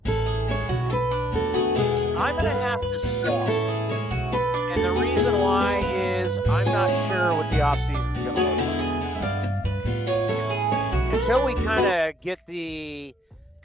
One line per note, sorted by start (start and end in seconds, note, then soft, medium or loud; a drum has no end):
0.05 0.65 A1 medium
0.05 0.46 E3 medium
0.05 0.48 C#4 medium
0.05 0.48 E4 medium
0.05 0.51 A4 medium
0.26 0.68 G#4 medium
0.48 0.89 E3 soft
0.48 0.90 G#3 soft
0.48 0.90 C#4 soft
0.48 0.90 E4 soft
0.48 0.92 C#5 medium
0.69 1.29 B1 medium
0.69 0.90 F#4 medium
0.90 1.11 A4 medium
0.90 1.35 B4 medium
0.90 muted steel-string acoustic guitar stroke medium
1.11 1.53 D4 medium
1.32 2.34 E2 medium
1.32 1.53 D3 soft
1.32 1.54 A3 soft
1.32 1.53 B3 soft
1.32 1.52 F#4 soft
1.32 1.74 A4 medium
1.54 1.74 D3 medium
1.54 1.76 A3 medium
1.54 1.75 B3 medium
1.54 1.75 F#4 medium
1.54 1.75 G#4 medium
1.75 2.17 B2 medium
1.75 2.17 D3 medium
1.75 2.17 G#3 medium
1.75 2.18 B3 medium
1.75 1.96 E4 medium
1.75 2.18 E4 medium
1.75 2.17 G#4 medium
1.97 2.39 G#4 medium
2.18 2.60 D3 soft
2.18 2.61 G#3 soft
2.18 2.60 B3 soft
2.18 2.61 E4 soft
2.18 2.41 B4 medium
2.39 2.79 G2 medium
2.39 3.23 B4 medium
2.39 2.81 F5 medium
2.61 muted steel-string acoustic guitar stroke medium
2.82 3.02 G2 medium
2.82 3.24 B4 medium
3.03 4.04 A2 medium
3.03 3.24 G3 soft
3.03 3.25 B3 soft
3.03 3.23 F4 medium
3.24 3.46 B3 medium
3.24 3.45 F4 medium
3.24 3.67 C#5 medium
3.46 3.88 E3 medium
3.46 3.89 C#4 medium
3.46 3.89 E4 medium
3.46 3.87 A4 medium
3.68 4.10 G#4 medium
3.89 4.31 E3 soft
3.89 4.31 G#3 soft
3.89 4.32 C#4 medium
3.89 4.32 E4 medium
3.89 4.32 C#5 medium
4.11 4.71 B1 medium
4.11 4.32 F#4 medium
4.32 4.53 A4 medium
4.32 4.76 B4 medium
4.32 muted steel-string acoustic guitar stroke medium
4.54 4.95 D4 medium
4.75 5.76 E2 medium
4.75 4.95 D3 soft
4.75 4.95 A3 soft
4.75 4.95 B3 soft
4.75 4.94 F#4 soft
4.75 5.15 A4 medium
4.96 5.17 D3 medium
4.96 5.17 A3 medium
4.96 5.17 B3 medium
4.96 5.16 F#4 medium
4.96 5.16 G#4 medium
5.17 5.59 B2 medium
5.17 5.59 D3 medium
5.17 5.59 G#3 medium
5.17 5.60 B3 medium
5.17 5.38 E4 medium
5.17 5.60 E4 medium
5.17 5.60 G#4 medium
5.39 5.80 G#4 medium
5.60 6.02 D3 soft
5.60 6.02 G#3 soft
5.60 6.03 B3 soft
5.60 6.03 E4 soft
5.60 5.80 B4 medium
5.81 6.41 G2 medium
5.81 6.66 B4 medium
5.81 6.23 F5 medium
6.03 muted steel-string acoustic guitar stroke medium
6.24 6.66 B4 medium
6.45 7.46 A2 medium
6.45 6.66 G3 soft
6.45 6.66 B3 soft
6.45 6.64 F4 soft
6.65 6.87 B3 medium
6.65 6.87 F4 medium
6.65 7.08 C#5 medium
6.65 7.26 G#5 loud
6.87 7.29 E3 medium
6.87 7.29 G#3 medium
6.87 7.30 C#4 medium
6.87 7.30 E4 medium
7.10 7.51 G#4 medium
7.30 7.72 E3 soft
7.30 7.72 G#3 soft
7.30 7.73 C#4 soft
7.30 7.73 E4 medium
7.51 8.12 B1 medium
7.51 7.73 F#4 medium
7.51 8.36 F#5 medium
7.73 7.94 A4 medium
7.73 muted steel-string acoustic guitar stroke medium
7.94 8.36 D4 medium
8.14 9.16 E2 medium
8.14 8.36 D3 soft
8.14 8.36 A3 soft
8.14 8.35 B3 soft
8.14 8.35 F#4 soft
8.36 8.57 D3 medium
8.36 8.58 A3 medium
8.36 8.57 B3 medium
8.36 8.57 F#4 medium
8.36 8.58 G#4 medium
8.36 9.14 D5 medium
8.58 9.00 B2 medium
8.58 9.00 D3 medium
8.58 9.00 G#3 medium
8.58 9.01 B3 medium
8.58 8.79 E4 medium
8.58 9.01 E4 medium
8.79 9.21 G#4 medium
9.01 9.43 D3 soft
9.01 9.43 G#3 soft
9.01 9.43 B3 medium
9.01 9.44 E4 medium
9.15 9.22 E5 medium
9.20 9.61 G2 medium
9.20 9.83 D5 medium
9.20 9.64 F5 medium
9.43 muted steel-string acoustic guitar stroke medium
9.64 9.84 G2 medium
9.64 10.06 B4 medium
9.84 10.86 A2 medium
9.84 10.06 G3 soft
9.84 10.07 B3 soft
9.84 10.06 F4 medium
10.07 10.28 B3 medium
10.07 10.28 F4 medium
10.07 10.49 C#5 medium
10.28 10.70 E3 medium
10.28 10.71 C#4 medium
10.28 10.71 E4 medium
10.28 10.71 A4 medium
10.50 10.91 G#4 medium
10.71 11.13 E3 soft
10.71 11.13 G#3 medium
10.71 11.14 C#4 medium
10.71 11.14 E4 soft
10.71 11.11 C#5 medium
10.92 11.52 B1 medium
10.92 11.13 F#4 medium
11.13 11.35 A4 medium
11.13 11.64 B4 medium
11.13 muted steel-string acoustic guitar stroke medium
11.35 11.77 D4 medium
11.56 11.94 E2 medium
11.56 11.77 D3 soft
11.56 11.77 A3 soft
11.56 11.77 B3 soft
11.56 11.76 F#4 medium
11.64 11.75 A4 medium
11.77 11.94 D3 medium
11.77 11.94 A3 medium
11.77 11.94 B3 medium
11.77 11.94 F#4 medium
11.77 11.94 G#4 medium
11.77 11.94 B4 medium